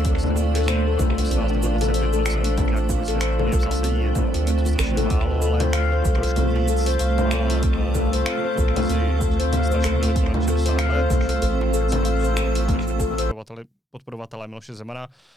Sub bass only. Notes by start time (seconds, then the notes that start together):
Already playing: D2
1.00 C2
1.32 A1
3.52 C2
4.34 D2
4.79 A1
5.11 D2
6.05 C2
7.00 C2
8.58 C2
8.90 D2
11.11 C2
11.42 A1